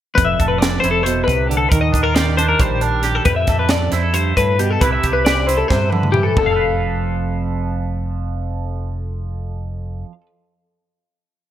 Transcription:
0.15 fingered electric bass F1, clean electric guitar F2 B4, kick, closed hi-hat
0.25 clean electric guitar E5
0.39 fingered electric bass F1, clean electric guitar A4, kick, closed hi-hat
0.48 clean electric guitar B4
0.58 clean electric guitar D5, closed hi-hat
0.62 clean electric guitar D5, snare
0.80 fingered electric bass F1, clean electric guitar C5, closed hi-hat
0.84 clean electric guitar E4
0.91 clean electric guitar A4
1.03 clean electric guitar B2 C5, closed hi-hat
1.24 fingered electric bass C2, clean electric guitar C3 B4
1.28 kick, closed hi-hat
1.47 clean electric guitar D3 G4, closed hi-hat
1.57 clean electric guitar A4
1.69 fingered electric bass D#2, clean electric guitar D#3 A#4, kick, closed hi-hat
1.81 clean electric guitar D#5
1.92 fingered electric bass D#2, clean electric guitar D4, kick, closed hi-hat
2.03 clean electric guitar F4 A#4
2.15 clean electric guitar G4 D5, snare, closed hi-hat
2.37 clean electric guitar D4 C5, closed hi-hat
2.48 clean electric guitar A#4
2.59 fingered electric bass A#1, clean electric guitar G3 C5, kick, closed hi-hat
2.81 clean electric guitar D4 A#4, closed hi-hat
3.02 clean electric guitar G4, snare, closed hi-hat
3.15 clean electric guitar A4
3.25 clean electric guitar F2 B4, fingered electric bass F2, kick, closed hi-hat
3.36 clean electric guitar E5
3.47 fingered electric bass F2, clean electric guitar A4, kick, snare, closed hi-hat
3.59 clean electric guitar B4
3.69 clean electric guitar D5, snare, closed hi-hat
3.92 fingered electric bass F2, clean electric guitar E4 C5, snare, closed hi-hat
4.03 clean electric guitar A4
4.13 clean electric guitar G2 C5, closed hi-hat
4.37 fingered electric bass G2, clean electric guitar A2 B4, kick, closed hi-hat
4.59 clean electric guitar B2 G4, closed hi-hat
4.71 clean electric guitar A4
4.81 fingered electric bass C2, clean electric guitar C3 C4 E4 G4 B4, kick, closed hi-hat
4.92 clean electric guitar E5
5.03 fingered electric bass C2, clean electric guitar G4, kick, closed hi-hat
5.13 clean electric guitar B4
5.25 clean electric guitar B4 D5, snare, closed hi-hat
5.47 clean electric guitar E4 C5, closed hi-hat
5.58 clean electric guitar A4
5.68 fingered electric bass G2, clean electric guitar C3 C5, kick, snare
5.90 clean electric guitar D3 B4, high tom
6.03 mid tom
6.12 clean electric guitar E3 G4, mid tom
6.23 clean electric guitar A4
6.36 fingered electric bass F1, clean electric guitar F2 A4, kick, floor tom
6.41 clean electric guitar F3
6.46 clean electric guitar F5
6.51 clean electric guitar A4
6.56 clean electric guitar B4

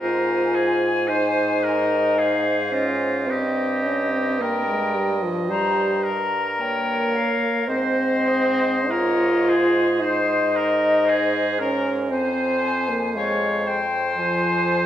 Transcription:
Already playing: bassoon G#2, french horn F4, oboe A#4, clarinet C5, flute G#5
0.55 oboe G#4
1.08 french horn D#4, oboe C5, clarinet C5
1.63 clarinet A#4, oboe A#4
2.17 oboe G#4, clarinet C5, flute F5
2.72 french horn C#4, oboe F4, flute D#5
3.26 bassoon G2, french horn C4, flute D#5
3.30 oboe G4, clarinet D#5
3.83 french horn C#4
4.12 french horn C4
4.40 french horn A#3, oboe A#4, flute G5
4.67 french horn G#3
4.95 french horn G3
5.22 french horn F3
5.49 french horn G3, oboe C5, flute A#5
6.04 oboe A#4, flute A#5
6.60 french horn A#3, clarinet C#5, flute G5
7.15 flute F5
7.68 bassoon G#2, french horn C4, clarinet C5, oboe C5, flute D#5
8.28 clarinet D#5
8.91 french horn F4, oboe A#4, flute C#5
9.49 oboe G#4, flute C5
9.99 french horn D#4, oboe C5, flute C5, clarinet D#5
10.55 oboe A#4, flute D#5
11.06 oboe G#4, clarinet C5
11.59 french horn C#4, clarinet A#4, oboe A#4
12.11 bassoon F2, french horn C4, clarinet C5, oboe C5, flute G#5
12.89 french horn A#3
13.15 french horn G#3, oboe C#5, flute F5
13.66 oboe C5, flute G5
14.17 french horn F3, clarinet C5, flute G#5

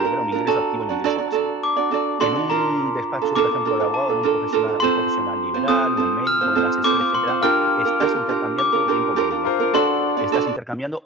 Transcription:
Already playing: glockenspiel A#5
0.05 ukulele D4 F4 A#4
0.32 ukulele D4 F4 A#4
0.47 ukulele D4 F#4 A4 D5, glockenspiel A5
0.89 ukulele D4 F#4 D5
1.04 ukulele D4 F#4 A4 D5
1.18 ukulele D4 F#4 D5
1.32 ukulele D4 F#4 A4 D5
1.63 glockenspiel D6
1.76 ukulele D4 F#4 D5
1.91 ukulele D4 F#4 A4 D5
2.20 ukulele D4 F#4 A4 D5, glockenspiel C6
2.35 ukulele D4 F#4 D5
2.50 ukulele D4 F4 A#4, glockenspiel A#5
3.22 ukulele D4 F4 A4
3.35 ukulele D4 F4 A4 A#4, glockenspiel D6
3.51 ukulele D4 F4 A4
3.65 ukulele D4 F4 A4 A#4
3.80 ukulele D4 F4 A4
3.94 glockenspiel A5
4.09 ukulele D4 F4 A4
4.23 ukulele D4 F4 A4 A#4
4.53 ukulele D4 F4 A4 A#4
4.68 ukulele D4 F4 A4
4.80 ukulele C4 F4 A4 C5, glockenspiel C6
5.54 ukulele C4 F4 C5
5.68 ukulele C4 F4 A4 C5, glockenspiel D#6
5.97 ukulele C4 F4 A4 C5
6.27 glockenspiel F6
6.41 ukulele C4 F4 C5
6.55 ukulele C4 F4 A4 C5
6.84 ukulele C4 F4 A4 C5, glockenspiel D6
6.99 ukulele C4 F4 C5
7.14 glockenspiel C6
7.27 ukulele C4 F4 C5
7.41 ukulele D4 F4 G4 A#4, grand piano F4 A#4 G5, glockenspiel F6
7.85 ukulele D4 F4 A#4
8.00 ukulele D4 F4 G4 A#4
8.15 ukulele D4 F4 A#4
8.29 ukulele D4 F4 G4 A#4
8.59 glockenspiel D6
8.72 ukulele D4 F4 A#4
8.88 ukulele D4 F4 G4 A#4
9.16 ukulele D4 F4 G4 A#4
9.31 ukulele D4 F4 A#4
9.45 grand piano F4 A#4 C5
9.60 ukulele D4 F4 A#4
9.74 ukulele D4 F#4 A4 D5, grand piano D4 A4 F#5, glockenspiel C6
10.17 ukulele D4 F#4 D5
10.32 ukulele D4 F#4 A4 D5
10.47 ukulele D4 F#4 D5

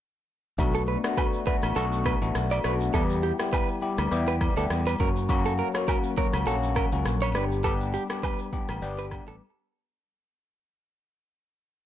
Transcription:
0.58 fingered electric bass B1, tine electric piano A3 B3 D4 F#4, kick, high agogo, shaker
0.75 clean electric guitar A4, shaker
0.88 clean electric guitar B4
1.04 tine electric piano A3 B3 D4 F#4, cross-stick, shaker
1.17 clean electric guitar B4, kick, high agogo, low woodblock, shaker
1.33 shaker
1.46 tine electric piano A3 B3 D4 F#4, clean electric guitar B4, kick
1.62 fingered electric bass A1, cross-stick, high agogo, shaker
1.76 fingered electric bass B1, tine electric piano A3 B3 D4 F#4, clean electric guitar A4, shaker
1.92 shaker
2.06 clean electric guitar B4, kick, cross-stick, high agogo
2.21 fingered electric bass A1, tine electric piano A3 B3 D4 F#4, shaker
2.35 fingered electric bass B1, cross-stick, shaker
2.51 clean electric guitar D5, high agogo, shaker
2.64 fingered electric bass B1, tine electric piano A3 B3 D4 F#4, clean electric guitar B4, cross-stick, shaker
2.81 shaker
2.94 fingered electric bass E2, tine electric piano G3 B3 E4 G4, clean electric guitar A4, kick, high agogo, shaker
3.10 shaker
3.23 clean electric guitar G4
3.39 tine electric piano G3 B3 E4 G4, cross-stick, shaker
3.53 clean electric guitar B4, kick, high agogo, low woodblock, shaker
3.68 shaker
3.82 tine electric piano G3 B3 E4 G4
3.98 fingered electric bass D2, cross-stick, high agogo, shaker
4.11 fingered electric bass E2, tine electric piano G3 B3 E4 G4, shaker
4.28 clean electric guitar B4, shaker
4.41 kick, cross-stick, high agogo
4.57 fingered electric bass D2, tine electric piano G3 B3 E4 G4, clean electric guitar A4, shaker
4.70 fingered electric bass E2, cross-stick, shaker
4.86 clean electric guitar B4, high agogo, shaker
4.99 fingered electric bass F#2, tine electric piano F#3 A#3 C#4 F#4, clean electric guitar A#4, kick, shaker
5.16 shaker
5.29 tine electric piano F#3 A#3 C#4 F#4, kick, high agogo, shaker
5.45 clean electric guitar A4, shaker
5.59 clean electric guitar A#4
5.74 tine electric piano F#3 A#3 C#4 F#4, cross-stick, shaker
5.88 clean electric guitar A#4, kick, high agogo, low woodblock, shaker
6.03 shaker
6.17 tine electric piano F#3 A#3 C#4 F#4, clean electric guitar A#4, kick
6.33 fingered electric bass C#2, cross-stick, high agogo, shaker
6.46 fingered electric bass A#1, tine electric piano F#3 A#3 C#4 F#4, clean electric guitar A4, shaker
6.63 shaker
6.76 clean electric guitar A#4, kick, cross-stick, high agogo
6.92 fingered electric bass C#2, tine electric piano F#3 A#3 C#4 F#4, shaker
7.06 fingered electric bass A#1, cross-stick, shaker
7.22 clean electric guitar C#5, high agogo, shaker
7.35 fingered electric bass G1, tine electric piano G3 B3 D4 G4, clean electric guitar B4, cross-stick, shaker
7.52 shaker
7.64 tine electric piano G3 B3 D4 G4, clean electric guitar A4, kick, high agogo, shaker
7.80 shaker
7.94 clean electric guitar G4, shaker
8.10 tine electric piano G3 B3 D4 G4, cross-stick, shaker
8.23 clean electric guitar B4, kick, high agogo, low woodblock, shaker
8.39 shaker
8.53 tine electric piano G3 B3 D4 G4, kick, shaker
8.68 fingered electric bass A1, cross-stick, high agogo, shaker
8.82 fingered electric bass G1, tine electric piano G3 B3 D4 G4, shaker
8.98 clean electric guitar B4, shaker
9.11 kick, cross-stick, high agogo, shaker
9.27 fingered electric bass A1, tine electric piano G3 B3 D4 G4, clean electric guitar A4, shaker

